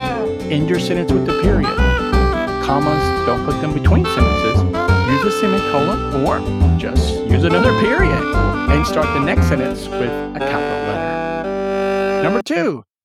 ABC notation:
X:1
M:4/4
L:1/8
Q:"Swing" 1/4=174
K:G
V:1 name="Tenor saxophone"
C z6 A | z A B A G E G G- | G4- G z2 A | d2 z =F _B c A2- |
A4 z4 | z3 _B c B =F D | =F D _B, G, B, G, =F, G, | z G, D, z D,3 E,- |
E,2 G,6 |]
V:2 name="Steel-string acoustic guitar"
[D,F,CDA] [CDA] [F,CDA] [CDA] [D,F,CDA] [CDA] [F,CDA] [CDA] | [G,,D,G,B,DG] [G,B,DG] [G,B,DG] [G,B,DG] [G,,D,G,B,DG] [G,B,DG] [G,B,DG] [G,B,DG] | [C,G,CEG] [CEG] [G,CEG] [CEG] [C,G,CEG] [CEG] [G,CEG] [CEG] | [D,F,CDA] [CDA] [F,CDA] [CDA] [D,F,CDA] [CDA] [F,CDA] [CDA] |
[G,,D,G,B,DG] [G,B,DG] [G,B,DG] [G,B,DG] [G,,D,G,B,DG] [G,B,DG] [G,B,DG] [G,B,DG] | [D,F,CDA] [CDA] [F,CDA] [CDA] [D,F,CDA] [CDA] [F,CDA] [CDA] | [G,,D,G,B,DG] [G,B,DG] [G,B,DG] [G,B,DG] [G,,D,G,B,DG] [G,B,DG] [G,B,DG] [G,B,DG] | [G,,D,G,B,DG]8- |
[G,,D,G,B,DG]8 |]
V:3 name="Upright bass" clef=bass
D,, F,, F,, A,, B,, D, C, z | G,,, z B,,, z B,,, z B,,, D,, | C,, E,, E,, G,, A,, C, E,, z | D,, z F,, z F,, z F,, A,, |
G,,, B,,, B,,, D,, E,, G,, E,, z | D,, z F,, z A,, z A,,, z | G,,, z D,, z E,, E,, E,, z | G,,,8- |
G,,,8 |]